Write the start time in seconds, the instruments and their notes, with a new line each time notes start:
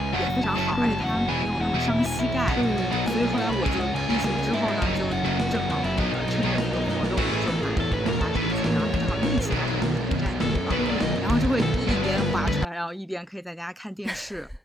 Already playing: distorted electric guitar C#3 G#3 C#4, lead electric guitar G#4 G#5
0.00 picked electric bass C#2
0.12 picked electric bass F#1, distorted electric guitar F#2 C#3 F#3 A3 C#4, lead electric guitar F#4 F#5
0.28 picked electric bass F#1
0.43 picked electric bass F#1, lead electric guitar A4 A5
0.55 picked electric bass F#1, distorted electric guitar F#2 C#3 F#3 A3 C#4, lead electric guitar A4 A5
0.72 picked electric bass F#1, lead electric guitar A4 A5
0.83 picked electric bass F#1, distorted electric guitar F#2 C#3 F#3
1.00 picked electric bass E2, distorted electric guitar F#2 C#3 F#3, lead electric guitar F#4 F#5
1.15 picked electric bass F#1
1.28 picked electric bass E1, distorted electric guitar E2 B2 E3 G#3 B3 E4, lead electric guitar G#4 G#5
1.44 picked electric bass E1
1.59 picked electric bass E1, lead electric guitar F#4 F#5
1.74 picked electric bass E1, distorted electric guitar E3 G#3 B3 E4
1.88 picked electric bass E1, lead electric guitar E4 E5
2.02 picked electric bass E1, distorted electric guitar E2 B2 E3, lead electric guitar G#4 G#5
2.15 picked electric bass B1, distorted electric guitar E2 B2 E3, lead electric guitar E5
2.20 lead electric guitar E4
2.34 picked electric bass E1
2.46 picked electric bass B1, distorted electric guitar B2 F#3 B3 D#4, lead electric guitar F#4 F#5, kick, crash
2.62 picked electric bass B1, crash
2.77 picked electric bass B1, crash
2.91 picked electric bass B1, distorted electric guitar B2 F#3 B3 D#4, lead electric guitar F#4 F#5, crash
3.06 picked electric bass B1, lead electric guitar G#4 G#5, snare, crash
3.20 picked electric bass B1, distorted electric guitar B2 F#3 B3, crash
3.33 picked electric bass A2, distorted electric guitar B2 F#3 B3, lead electric guitar F#4 F#5
3.38 crash
3.49 picked electric bass C2, lead electric guitar B4 B5, crash
3.63 picked electric bass C#2, distorted electric guitar C#3 E3 G#3 C#4, lead electric guitar G#4 G#5, kick
3.67 crash
3.78 picked electric bass C#2, lead electric guitar F#4 F#5, crash
3.94 picked electric bass C#2, lead electric guitar G#4 G#5, crash
4.09 picked electric bass C#2, distorted electric guitar C#3 E3 G#3 C#4, crash
4.24 picked electric bass C#2, lead electric guitar G#4 G#5, snare, crash
4.37 picked electric bass C#2, distorted electric guitar C#3 G#3 C#4, crash
4.51 picked electric bass G#2, distorted electric guitar C#3 G#3 C#4, lead electric guitar E4 E5, crash
4.66 picked electric bass G#2, crash
4.79 picked electric bass F#1, distorted electric guitar F#2 C#3 F#3 A3, lead electric guitar D#4 D#5, kick, crash
4.83 distorted electric guitar C#4
4.96 picked electric bass F#1, crash
5.10 picked electric bass F#1, lead electric guitar F#4 F#5, crash
5.24 picked electric bass F#1, distorted electric guitar F#2 C#3 F#3 A3 C#4, lead electric guitar F#4 F#5, crash
5.39 picked electric bass F#1, snare, crash
5.54 picked electric bass F#1, distorted electric guitar F#2 C#3 F#3, lead electric guitar F#4 F#5, crash
5.68 picked electric bass E2, distorted electric guitar F#2 C#3 F#3, lead electric guitar F#4 F#5, crash
5.83 picked electric bass F#1, lead electric guitar E4 E5, crash
5.96 picked electric bass B1, distorted electric guitar B2 F#3 B3 D#4, lead electric guitar D#4 D#5, kick, crash
6.12 picked electric bass B1, crash
6.28 picked electric bass B1, crash
6.43 picked electric bass B1, distorted electric guitar B2 F#3 B3 D#4, crash
6.57 picked electric bass B1, snare, crash
6.70 picked electric bass B1, distorted electric guitar B2 F#3 B3, crash
6.84 picked electric bass F#2, distorted electric guitar B2 F#3 B3
6.89 snare
7.02 picked electric bass B1, snare
7.16 picked electric bass A1, distorted electric guitar A2 E3 A3, lead electric guitar F#4, kick, crash
7.31 picked electric bass A1, lead electric guitar G#4, crash
7.46 picked electric bass A1, distorted electric guitar A2 E3, lead electric guitar A4, snare, crash
7.61 picked electric bass A1, lead electric guitar G#4, crash
7.74 picked electric bass E2, distorted electric guitar A2 E3 A3, kick, crash
7.80 lead electric guitar A4
7.92 picked electric bass A1, lead electric guitar B4, kick, crash
8.06 picked electric bass E1, distorted electric guitar A2 E3, lead electric guitar A#4, snare, crash
8.21 picked electric bass E2, lead electric guitar A4, kick, crash
8.33 picked electric bass A1, distorted electric guitar A2 E3 A3, lead electric guitar B4, kick, crash
8.50 lead electric guitar C#5, crash
8.64 picked electric bass A1, distorted electric guitar A2 E3, lead electric guitar C#5, snare, crash
8.79 picked electric bass E2, crash
8.92 picked electric bass A1, distorted electric guitar A2 E3 A3, kick, crash
9.08 picked electric bass A1, kick, crash
9.22 picked electric bass A1, distorted electric guitar A2 E3, snare, crash
9.38 kick, crash
9.50 picked electric bass B1, distorted electric guitar B2 D#3 F#3 B3, kick, crash
9.67 picked electric bass B1, crash
9.81 picked electric bass B1, distorted electric guitar B2 D#3, snare, crash
9.96 picked electric bass B1, crash
10.10 picked electric bass F#2, distorted electric guitar B2 D#3 F#3 B3, kick, crash
10.26 picked electric bass B1, kick, crash
10.40 picked electric bass F#1, distorted electric guitar B2 D#3, lead electric guitar A4, snare, crash
10.55 picked electric bass F#2, kick, crash
10.68 picked electric bass B1, distorted electric guitar B2 D#3 F#3 B3, kick, crash
10.72 lead electric guitar B4
10.85 lead electric guitar D5, crash
10.99 picked electric bass B1, distorted electric guitar B2 D#3, lead electric guitar D#5, snare, crash
11.15 picked electric bass F#2, crash
11.27 picked electric bass B1, distorted electric guitar B2 D#3 F#3 B3, kick, crash
11.44 picked electric bass B1, kick, crash
11.58 picked electric bass B1, distorted electric guitar B2 D#3, snare, crash
11.62 lead electric guitar A4
11.74 kick, crash
11.87 picked electric bass G1, distorted electric guitar G2 D3 G3, lead electric guitar B4, kick, crash
12.04 picked electric bass G1, lead electric guitar D5, crash
12.17 picked electric bass G1, distorted electric guitar G2 D3, lead electric guitar B4, snare, crash
12.33 picked electric bass G1, crash
12.46 picked electric bass D2, distorted electric guitar G2 D3 G3, lead electric guitar B4, kick, crash